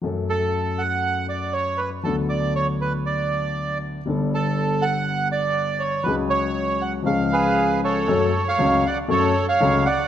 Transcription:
X:1
M:4/4
L:1/16
Q:1/4=119
K:F#m
V:1 name="Bandoneon"
z2 A4 f4 d2 c2 B2 | A2 d2 c2 B2 d6 z2 | z2 A4 f4 d4 c2 | B2 c4 f2 ^e2 [GB]4 [Ac]2- |
[Ac]3 [c^e]3 [df]2 [Ac]3 [ce]3 [df]2 |]
V:2 name="Grand piano" clef=bass
[F,,F,A,CA]16 | [D,,D,F,B,DA]16 | [=G,,,=G,,=G,B,DA]16 | [C,,C,F,G,CG]8 [C,,C,^E,G,CG]8 |
[F,,F,A,CA]2 z2 [C,,C,F,A,CA]2 z2 [F,,F,A,CA]2 z2 [C,,C,F,A,CA]2 z2 |]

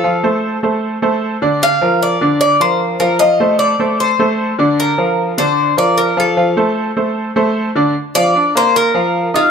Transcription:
X:1
M:4/4
L:1/8
Q:1/4=152
K:Bb
V:1 name="Cuban tres"
A3 z4 z | f2 d2 d c2 B | e2 d2 c3 z | B3 c2 d B A- |
A6 z2 | z d2 c B3 F |]
V:2 name="Grand piano"
[F,Ff] [A,Ac]2 [A,Ac]2 [A,Ac]2 [D,Dd]- | [D,Dd] [F,FB]2 [D,Dd]2 [F,FB]2 [F,Ff] | [F,Ff] [A,Ac]2 [A,Ac]2 [A,Ac]2 [D,Dd]- | [D,Dd] [F,FB]2 [D,Dd]2 [F,FB]2 [F,Ff] |
[F,Ff] [A,Ac]2 [A,Ac]2 [A,Ac]2 [D,Dd] | z [F,Ff] [Ddd'] [B,Bb]2 [F,Ff]2 [Eee'] |]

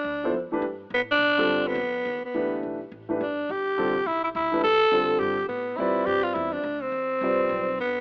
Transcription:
X:1
M:4/4
L:1/8
Q:"Swing" 1/4=210
K:Ephr
V:1 name="Tenor saxophone"
D2 z4 B, D- | D3 B,4 B,- | B,2 z4 D2 | G4 E E E2 |
A4 G2 B,2 | E2 G F E D2 C- | C6 B,2 |]
V:2 name="Grand piano"
z [F,B,EAc] z [E,A,DGB] z4 | z [D,G,CFA]3 z4 | [E,A,DGB]3 z2 [E,A,DGB] z2 | z2 [D,G,CFA] z4 [E,A,DGB] |
z2 [D,G,CFA]3 z3 | [G,CFBd]4- [G,CFBd] z3 | z2 [G,CFBd]3 z3 |]
V:3 name="Upright bass" clef=bass
D,,2 F,, z G,,2 A,,2 | B,,2 G,,2 F,,2 _E,, z | D,,2 B,,,2 A,,,2 G,,,2 | G,,,2 A,,,2 B,,,2 D,,2 |
E,,2 F,,2 G,,2 A,,2 | B,,2 G,,2 E,,2 D,,2 | E,,2 C,,2 B,,,2 G,,,2 |]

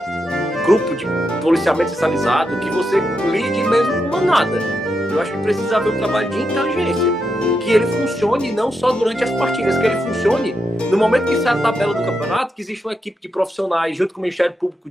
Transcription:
X:1
M:2/4
L:1/16
Q:"Swing" 1/4=126
K:F
V:1 name="Accordion"
f2 [df]2 [cd]2 c2 | [K:Bb] B2 A2 G2 A2 | =B2 d2 B4 | A2 G2 c2 e2 |
d2 f2 d4 | B2 A2 G2 B2 | c2 e2 c4 | A2 A2 c3 c |
B4 z4 | [K:F] z4 f4 | f2 e2 d2 c2 | z4 B4 |
f2 f2 e2 d2 |]
V:2 name="Steel-string acoustic guitar"
z2 [CFA]2 z2 [CFA]2 | [K:Bb] z2 [DFB]2 z2 [DFB]2 | z2 [=B,DG]2 z2 [B,DG]2 | z2 [CEG]2 z2 [CEG]2 |
z2 [CFA]2 z2 [CFA]2 | z2 [B,DG]2 z2 [B,DG]2 | z2 [CEG]2 z2 [CEG]2 | z2 [CFA]2 z2 [CFA]2 |
z2 [DFB]2 z2 [DFB]2 | [K:F] z2 [CFA]2 z2 [CFA]2 | z2 [CFA]2 z2 [CFA]2 | z2 [DFB]2 z2 [DFB]2 |
z2 [DFB]2 z2 [DFB]2 |]
V:3 name="Euphonium" clef=bass
z2 D,2 A,,2 A,,2 | [K:Bb] F,,2 F,,2 D,,2 F,,2 | G,,2 =B,,2 G,,4 | E,,2 E,,2 G,,2 C,2 |
A,,2 D,2 A,,4 | G,,2 F,,2 D,,2 G,,2 | G,,2 C,2 G,,4 | F,,2 F,,2 A,,3 A,, |
F,,4 z4 | [K:F] z4 C,4 | C,2 C,2 A,,2 A,,2 | z4 F,,4 |
D,2 D,2 B,,2 B,,2 |]
V:4 name="Tuba" clef=bass
F,,4 C,,4 | [K:Bb] B,,,4 F,,4 | G,,,4 =B,,,4 | C,,4 G,,4 |
F,,2 C,,2 A,,,2 G,,,2 | G,,4 G,,4 | C,,4 G,,4 | F,,4 C,,4 |
B,,,4 G,,,4 | [K:F] F,,,4 C,,4 | F,,,4 F,,4 | B,,,4 F,,4 |
B,,,2 A,,,2 B,,,2 C,,2 |]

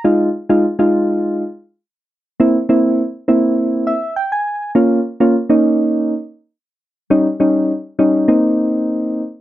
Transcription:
X:1
M:4/4
L:1/16
Q:1/4=102
K:Fm
V:1 name="Synth keys"
[A,EF]2 z [A,EF] z [A,EF]4 z6 z | [B,C=E] z [B,CE]2 z2 [B,CE]4 =e2 g a3 | [B,DF]2 z [B,DF] z [B,DE]4 z6 z | [G,DE] z [G,DE]2 z2 [G,DE]2 [B,CE]6 z2 |]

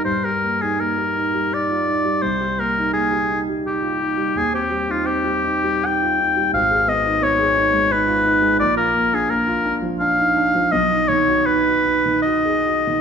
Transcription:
X:1
M:3/4
L:1/16
Q:1/4=84
K:Cm
V:1 name="Oboe"
c B2 A B4 d4 | c2 B2 A3 z G4 | A G2 F G4 g4 | [K:Cblyd] f2 e2 d4 c4 |
=d B2 A B3 z f4 | ^d2 _d2 =B4 ^d4 |]
V:2 name="Grand piano"
G,, G B, E B, G E G, E F E G, | C,, G B, E B, G E G, E F E G, | E,, C G, E C G, E G, E F E G, | [K:Cblyd] A,,, A C E C A E A, E F E A, |
B,,, F B, =D B, F D F, D E D F, | =B,,, ^D ^D, ^F D F D D, F A F D, |]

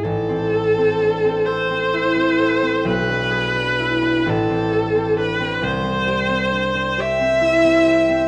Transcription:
X:1
M:6/8
L:1/16
Q:3/8=44
K:Am
V:1 name="Viola"
A6 c6 | B6 A4 B2 | c6 e6 |]
V:2 name="Harp"
[A,,,E] C A C D C A C E C A C | B,,, D ^G D E D A,,, C A C D C | C,, C G C D C G C E C G C |]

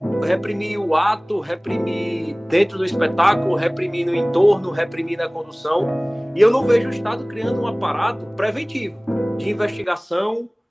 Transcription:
X:1
M:4/4
L:1/16
Q:"Swing 16ths" 1/4=73
K:Alyd
V:1 name="Upright piano"
[A,,=G,=CAB]6 z2 [A,,G,B,CA]4- [A,,G,B,CA] z [A,,G,CB]2 | [C,B,Ed]4 [C,B,EB]6 z2 [C,B,Ecd]4 | [A,,=G,=CB]4 [A,,G,CB]6 z2 [A,,G,C^AB]4 |]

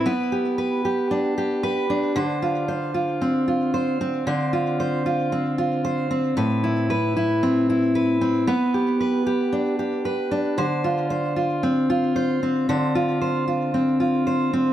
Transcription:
X:1
M:4/4
L:1/8
Q:"Swing 16ths" 1/4=114
K:Ddor
V:1 name="Steel-string acoustic guitar"
[B,B] G B G D G B D | [D,c] F c F C F c C | [D,c] F c F C F c C | [A,,B] E B E C E B C |
[B,B] G B G D G B D | [D,c] F c F C F c C | [D,c] F c F C F c C |]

